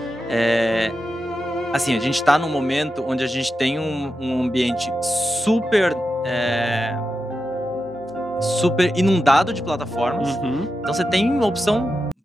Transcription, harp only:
Already playing: C2 A#4 G5
0.19 A#4 C5 G5
0.71 F2
1.24 A4 C5 F5
1.77 A4 C5 F5
2.29 A4 C5 F5
2.79 A4 C5 F5
3.31 A4 C5 F5
3.80 F2
4.03 C3
4.26 C4
4.47 F4
4.69 F4 A4 C5 F5
4.94 F4
5.17 A4
5.41 F4
5.61 C4 C5 C6
5.66 A5
5.85 C3
6.07 C4
6.27 C3
6.45 A1 A4 A5
6.50 F5
6.68 A2
6.90 C4
7.10 F4
7.30 C4 G4 G5
7.53 F4
7.74 C4
7.94 F4
8.15 C4 F4 C5 F5
8.38 A2
8.60 C4
8.81 A2
9.02 A#1
9.25 F2
9.46 A#3
9.70 D4
9.91 F4 A#4 A#5
9.96 F5
10.16 D4
10.40 F4
10.62 D4
10.84 A#3 F5 D6 F6
11.08 F2
11.29 A#3
11.49 F2
11.68 D2 D5 A#5 D6
11.89 D3

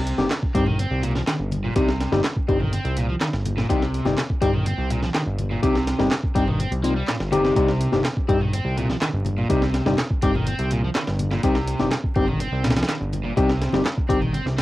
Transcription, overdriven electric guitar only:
Already playing: C3
0.55 C4
0.67 D#3
0.79 C4
1.03 A#2
1.15 F3
1.28 D#3
1.64 A#2
1.76 C3
2.49 C4
2.60 D#3
2.73 C4
2.97 A#2
3.09 F3
3.21 D#3
3.57 A#2
3.69 C3
4.42 C4
4.54 D#3
4.66 C4
4.90 A#2
5.02 F3
5.14 D#3
5.50 A#2
5.63 C3
6.36 C4
6.47 D#3
6.59 C4
6.83 A#3
6.96 G3
7.08 A#2
7.32 C3
7.44 C3
7.56 C3
8.29 C4
8.41 D#3
8.53 C4
8.77 A#2
8.90 F3
9.02 D#3
9.38 A#2
9.50 C3
10.23 C4
10.35 D#3
10.47 C4
10.72 A#2
10.84 F3
10.95 D#3
11.32 A#2
11.44 C3
12.16 C4
12.28 D#3
12.40 C4
12.64 A#2
12.76 F3
12.89 D#3
13.25 A#2
13.37 C3
14.09 C4
14.21 D#3
14.33 C4
14.58 G3

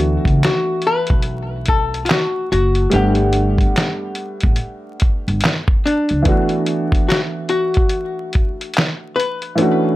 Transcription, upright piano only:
Already playing: E3 A3 B3 D4 F#4
2.90 G3 A3 B3
2.94 D4 F#5
6.23 E3 A3 B3
6.27 D4 F#4
9.56 E3 A3 C#4
9.60 D4 F#4

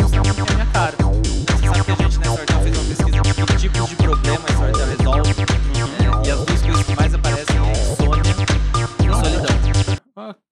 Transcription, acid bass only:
0.13 G2
0.24 G2
0.38 G2
0.49 G2
0.74 A#2
0.99 G2
1.13 A2
1.25 G1
1.38 G3
1.49 G2
1.63 G2
1.74 G2
1.88 G2
1.99 G2
2.25 A#2
2.49 G2
2.63 A2
2.74 G1
2.88 G3
2.99 G2
3.13 G2
3.24 G2
3.38 G2
3.49 G2
3.75 A#2
4.00 G2
4.24 A#2
4.49 G2
4.63 A2
4.74 G1
4.88 G3
5.00 G2
5.13 G2
5.24 G2
5.38 G2
5.49 G2
5.74 A#2
5.99 G2
6.13 A2
6.25 G1
6.38 G3
6.49 G2
6.63 G2
6.74 G2
6.88 G2
7.00 G2
7.24 A#2
7.49 G2
7.63 A2
7.74 G1
7.88 G3
7.99 G2
8.13 G2
8.24 G2
8.38 G2
8.49 G2
8.75 A#2
9.00 G2
9.13 A2
9.24 G1
9.38 G3
9.49 G2
9.63 G2
9.74 G2
9.88 G2

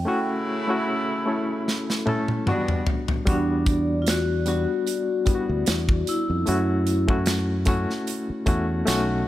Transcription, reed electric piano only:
0.05 A3 C#4 E4 F#4
0.68 A3 C#4 E4 F#4
1.26 A3 C#4 E4 A4
2.06 A3 C#4 E4 A4
2.46 E2 F#3 B3 D4 F#4
2.53 G3
3.26 G3 B3 D4 F#4
4.46 G3 B3 D4 F#4
5.26 G3 B3 D4 E4
5.35 F#4
6.46 A3 C#4 E4 F#4
7.08 A3 C#4 E4 F#4
7.66 A3 C#4 E4 F#4
8.46 A3 C#4 E4 F#4
8.86 A3 C#4 D#4 F#4 D#5
9.09 F#5

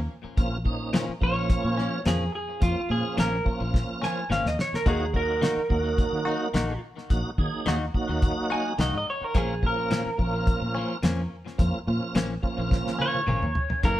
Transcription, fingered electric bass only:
0.24 muted fingered electric bass stroke
0.38 A#1
1.09 muted fingered electric bass stroke
1.22 A#1
1.64 A#2
2.06 F2
2.62 F2
2.90 A#2
3.18 A#1
3.61 A#1
4.30 G#1
4.45 D#2
4.73 muted fingered electric bass stroke
4.86 D#2
5.57 muted fingered electric bass stroke
5.70 D#2
6.13 D#3
6.54 A#1
7.10 A#1
7.38 D#3
7.67 D#2
8.09 D#2
8.79 C2
8.93 G#2
9.21 muted fingered electric bass stroke
9.35 A#1
10.06 muted fingered electric bass stroke
10.19 A#1
10.62 A#2
11.03 F2
11.59 F2
11.87 A#2
12.15 A#1
12.43 muted fingered electric bass stroke
12.58 A#1
13.27 G#1
13.42 D#2
13.70 muted fingered electric bass stroke
13.83 F#1

